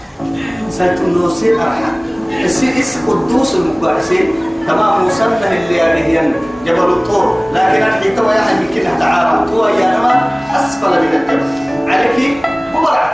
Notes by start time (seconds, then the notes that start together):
0.19 A1
0.61 A3
1.01 E4 C#5
1.41 E2
1.79 E4 C#5
2.17 A3
2.55 A1
2.95 E2
3.35 E4 C#5
3.77 A3
4.20 E4 C#5
4.66 E2
5.08 A1 C#5
5.50 A3 E5
5.92 E4 A4 D5
6.34 E2 C#5
6.76 E4 A4 B4
7.20 A3 A4
7.65 A1 D5
8.10 B3
8.51 E4 G#4
8.91 E2
9.32 E4 G#4
9.72 B3
10.10 C#2 E5
10.49 C#4 G#5
10.89 E4 A4 F#5
11.29 C#3 E5
11.68 E4 A4 D5
12.06 C#4 C#5
12.44 A1 E5